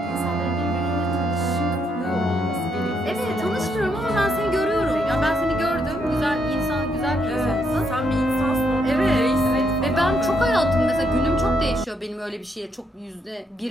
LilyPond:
<<
  \new Staff \with { instrumentName = "Pipe organ" } { \time 12/8 \key cis \phrygian \tempo 4. = 61 << { eis''2. fis''2. | e''2. dis''4. fis''16 e''16 dis''16 e''16 dis''16 cis''16 | bis'4. dis''4. e''2. | } \\ { cis'8 b16 d'16 cis'16 d'16 cis'8 b16 d'16 cis'16 b16 a8 cis'8 b8 r4. | gis16 b16 cis'16 dis'16 e'16 dis'16 cis'8. a16 b16 cis'16 dis'4. cis'8 b8 dis'8 | bis2. cis'8. b16 cis'16 dis'16 e'16 dis'16 cis'16 b16 a16 gis16 | } >> }
  \new Staff \with { instrumentName = "Pipe organ" } { \clef bass \time 12/8 \key cis \phrygian <eis, eis>2. <fis, fis>8. <e, e>16 <fis, fis>16 <gis, gis>16 a16 <gis, gis>16 <fis, fis>16 <e, e>16 <d, d>16 <cis, cis>16 | <cis, cis>8 <b,, b,>8 <a,, a,>8 <gis,, gis,>8 <fis,, fis,>8 <e,, e,>8 <b,, b,>8 <a,, a,>16 <gis,, gis,>16 <fis,, fis,>16 <e,, e,>16 <fis,, fis,>8 <gis,, gis,>8 <a,, a,>8 | <gis,, gis,>8 <fis,, fis,>16 <a,, a,>16 <gis,, gis,>16 <a,, a,>16 <gis,, gis,>8 <fis,, fis,>16 <a,, a,>16 <gis,, gis,>16 <fis,, fis,>16 <e,, e,>8 <gis,, gis,>8 <fis,, fis,>8 <e,, e,>4. | }
>>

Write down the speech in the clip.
İnsanların birbiriyle tanışıklığı olması gerekiyor. Evet tanışmıyorum ama ben seni görüyorum. Ya ben Bekliyor- seni gördüm. bekliyor. Güzel insan güzel bir Evet, insansın. sen bir insansın orada Evet, bireysin evet. falan. Ve ben çok hayatım mesela günüm çok değişiyor benim öyle bir şeye çok yüzde bir